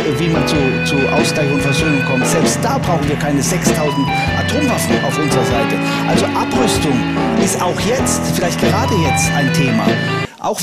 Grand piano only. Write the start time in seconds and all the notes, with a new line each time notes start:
0.34 B3 D4 E4 G#4
2.20 B3 D4 E4 G#4
5.30 G3 C#4 E4 G4 A4
6.54 G3 A3 C#4 E4 G4
7.16 G3 A3 C#4 E4 G4
7.98 G#3 B3 D4 E4 G#4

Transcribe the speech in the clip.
wie man zu, zu Ausgleich und Versöhnung kommt, selbst da brauchen wir keine 6000 Atomwaffen auf unserer Seite. Also Abrüstung ist auch jetzt, vielleicht gerade jetzt ein Thema. Auch